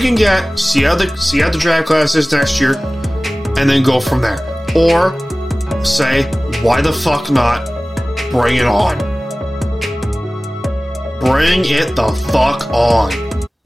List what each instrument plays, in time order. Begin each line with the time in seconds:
Already playing: 808-style bass C#2, harp C#3 E3 G#3 E4 G#4, analog synth pad G#4 E5 C#6 E6
0.16 808-style bass E2, kick, closed hi-hat
0.27 closed hi-hat
0.57 closed hi-hat
0.78 808-style bass C#2, kick, closed hi-hat
1.09 closed hi-hat
1.19 808-style bass E2
1.29 808-style bass C#2
1.40 808-style bass C#2, kick, cross-stick, closed hi-hat
1.60 clap
1.91 closed hi-hat
2.01 closed hi-hat
2.22 open hi-hat
2.32 closed hi-hat
2.38 harp C#3 E3
2.42 808-style bass C#2, harp G#3 E4, analog synth pad G#4 E5 C#6 E6, grand piano C#5, kick, closed hi-hat, crash
2.47 harp G#4
2.73 grand piano D#5, closed hi-hat
2.83 808-style bass C#2, grand piano C#5
3.04 808-style bass C#2, kick, closed hi-hat
3.14 grand piano A4
3.24 808-style bass G#2, grand piano G#4, clap, closed hi-hat
3.35 808-style bass C#2
3.45 808-style bass G#2, grand piano G#4, kick, closed hi-hat
3.55 closed hi-hat
3.66 grand piano F#4
3.86 closed hi-hat
4.07 808-style bass C#2, grand piano C#5, kick, closed hi-hat
4.37 grand piano D#5, closed hi-hat
4.48 808-style bass D#2, grand piano C#5
4.58 808-style bass C#2
4.68 808-style bass C#2, kick, clap, closed hi-hat
4.78 grand piano A4
4.89 grand piano G#4, clap
4.99 808-style bass C#3
5.09 grand piano G#4
5.20 closed hi-hat
5.30 808-style bass C#2, grand piano F#4, closed hi-hat
5.51 808-style bass C#2, kick, closed hi-hat
5.61 closed hi-hat
5.66 harp C#3 E3
5.71 808-style bass C#2, harp G#3 E4, grand piano C#5, analog synth pad E5 C#6, kick, closed hi-hat
5.76 harp G#4
6.02 grand piano D#5, closed hi-hat
6.12 808-style bass C#2, grand piano C#5
6.33 808-style bass C#2, kick, closed hi-hat
6.43 grand piano A4
6.53 grand piano G#4, clap, closed hi-hat
6.74 808-style bass E2, grand piano G#4, kick, closed hi-hat
6.84 closed hi-hat
6.94 grand piano F#4
7.15 closed hi-hat
7.35 808-style bass C#2, grand piano C#5, kick, closed hi-hat
7.66 grand piano D#5, closed hi-hat
7.76 808-style bass E2, grand piano C#5
7.87 808-style bass C#2
7.97 808-style bass C#2, kick, cross-stick, closed hi-hat
8.07 grand piano A4
8.17 grand piano G#4, clap
8.28 808-style bass E2
8.39 grand piano G#4
8.43 808-style bass C#2
8.49 closed hi-hat
8.59 808-style bass C#2, grand piano F#4, closed hi-hat
8.79 808-style bass G#2, kick, open hi-hat
8.90 closed hi-hat
8.95 harp C#3 E3
9.00 808-style bass C#2, harp G#3 E4, grand piano C#5, kick, closed hi-hat
9.04 harp G#4
9.30 grand piano D#5, closed hi-hat
9.41 808-style bass C#2, grand piano C#5
9.61 808-style bass C#2, kick, closed hi-hat
9.72 grand piano A4
9.82 808-style bass G#2, grand piano G#4, clap, closed hi-hat
9.92 808-style bass C#2
10.02 808-style bass G#2, grand piano G#4, kick, closed hi-hat
10.13 closed hi-hat
10.23 grand piano F#4
10.44 closed hi-hat
10.64 808-style bass C#2, grand piano C#5, kick, closed hi-hat
10.95 grand piano D#5, closed hi-hat
11.05 808-style bass D#2, grand piano C#5
11.16 808-style bass C#2
11.26 808-style bass C#2, kick, clap, closed hi-hat
11.36 grand piano A4
11.47 grand piano G#4, clap
11.57 808-style bass C#3
11.67 grand piano G#4
11.77 closed hi-hat
11.87 808-style bass C#2, grand piano F#4, closed hi-hat
12.08 808-style bass C#2, kick, closed hi-hat
12.18 closed hi-hat
12.24 harp C#3 E3
12.29 808-style bass C#2, harp G#3 E4, analog synth pad G#4 E6, grand piano C#5, kick, closed hi-hat
12.33 harp G#4
12.59 grand piano D#5, closed hi-hat
12.70 808-style bass C#2, grand piano C#5
12.90 808-style bass C#2, kick, closed hi-hat
13.01 grand piano A4
13.11 grand piano G#4, clap, closed hi-hat
13.31 808-style bass E2, grand piano G#4, kick, closed hi-hat
13.42 closed hi-hat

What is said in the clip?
can get. See how the see how the draft class is next year, and then go from there. Or say, why the fuck not? Bring it on. Bring it the fuck on.